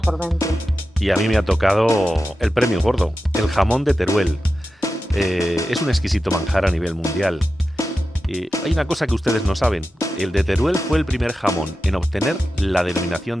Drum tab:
HH |x-x-x-x-x-x-x-x-|x-x-x-x-x-x-x-x-|x-x-x-x-x-x-x-x-|x-x-x-x---------|
SD |----o-------o---|----o--o----o---|----o-------o---|----o--oo-o-o-o-|
BD |o--o-o-o--o---o-|o------o--o---o-|o--o-o-o--o---o-|o------o--------|

HH |x-x-x-x-x-x-x-x-|x-x-x-x-x-x-x-x-|x-x-x-x-x-x-x-x-|x-x-x-x-x-x-x-x-|
SD |----o-------o---|----o-------o---|----o-------o---|--o-oo------o---|
BD |o-o---o-o-------|o-o---o-oo----o-|--o---o-o-------|o-o---o-oo------|

HH |x-x-x-x-x-x-x-x-|
SD |----o------oo---|
BD |o-o---o-o-------|